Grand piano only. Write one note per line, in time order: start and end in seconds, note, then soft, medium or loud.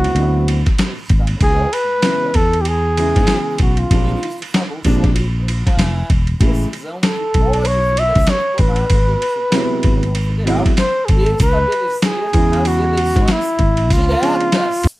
0.16 0.54 D3 medium
0.16 0.55 F#3 soft
0.16 0.55 B3 medium
0.16 0.55 C4 medium
0.16 0.55 E4 medium
2.04 2.27 C#3 medium
2.04 2.27 E3 medium
2.04 2.28 G#3 medium
2.04 2.28 B3 medium
2.04 2.28 E4 medium
2.97 3.86 C#3 medium
2.97 3.86 E3 medium
2.97 3.86 G#3 medium
2.97 3.86 B3 medium
2.97 3.87 E4 medium
3.90 4.14 C3 medium
3.90 4.14 F3 medium
3.90 4.15 G#3 medium
3.90 4.15 A#3 medium
3.90 4.15 D4 medium
4.84 5.08 C3 medium
4.84 5.08 F3 medium
4.84 5.09 G#3 medium
4.84 5.09 A#3 medium
4.84 5.09 D4 loud
6.40 6.64 C#3 medium
6.40 6.65 E3 medium
6.40 6.65 G#3 medium
6.40 6.65 A3 medium
6.40 6.65 E4 medium
9.52 9.99 C3 medium
9.52 9.99 F#3 medium
9.52 9.99 G#3 medium
9.52 10.00 B3 medium
9.52 10.00 E4 medium
10.46 10.70 C3 medium
10.46 10.70 F#3 medium
10.46 10.70 G#3 medium
10.46 10.70 B3 medium
10.46 10.71 E4 loud
12.33 13.22 C#3 medium
12.33 13.22 E3 medium
12.33 13.23 G#3 medium
12.33 13.23 B3 medium
12.33 13.23 E4 medium
14.22 14.45 C#3 medium
14.22 14.46 F3 medium
14.22 14.46 G#3 medium
14.22 14.46 B3 medium
14.22 14.46 D4 medium